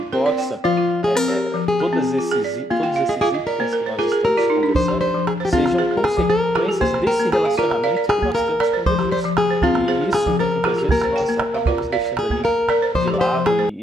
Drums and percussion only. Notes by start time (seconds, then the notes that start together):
4.75 calabash thump
4.88 calabash click
5.15 calabash click
5.27 calabash click
5.41 calabash click
5.53 calabash thump
5.66 calabash click
6.04 calabash click
6.18 calabash thump
6.56 calabash click
6.68 calabash click
6.82 calabash thump
6.94 calabash click
7.20 calabash click
7.32 calabash click
7.46 calabash click
7.71 calabash click
8.10 calabash click
8.22 calabash thump
8.48 calabash click
8.60 calabash click
8.73 calabash click
8.86 calabash thump
8.99 calabash click
9.24 calabash click
9.37 calabash click
9.49 calabash click
9.62 calabash thump
9.75 calabash click
10.13 calabash click
10.26 calabash thump
10.52 calabash click
10.64 calabash click
10.77 calabash click
10.89 calabash thump, calabash click
11.02 calabash click
11.40 calabash click
11.66 calabash thump
11.78 calabash click
12.17 calabash click
12.30 calabash thump
12.69 calabash click
12.95 calabash thump
13.08 calabash click
13.33 calabash click
13.46 calabash click
13.59 calabash click